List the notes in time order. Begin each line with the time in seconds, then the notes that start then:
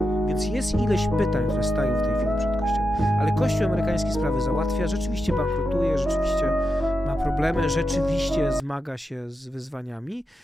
Already playing: G#1 D#3 D#4 F#4
0.00 G#3
0.73 G#1 G#3 G#4
1.11 D#3 B4
1.48 G#3 D#5
1.85 B3
2.22 G#3 E5
2.62 G#5
2.98 G#1 G#3 G#5
3.36 D#3
3.40 E5
3.74 G#3
3.78 E5
4.14 D#4 B4
4.51 G#3
5.27 F#1 F#3 B4
5.66 C#4 C#5
6.05 E4 D#5
6.44 C#4
6.80 E4 E5
7.18 F#5
7.54 F#1 C#3 B4
7.90 C#4 C#5
8.29 E4 D#5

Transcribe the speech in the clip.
Więc jest ileś pytań, które stają w tej chwili przed Kościołem. Ale Kościół amerykański sprawy załatwia, rzeczywiście bankrutuje, rzeczywiście ma problemy, rzeczywiście zmaga się z wyzwaniami,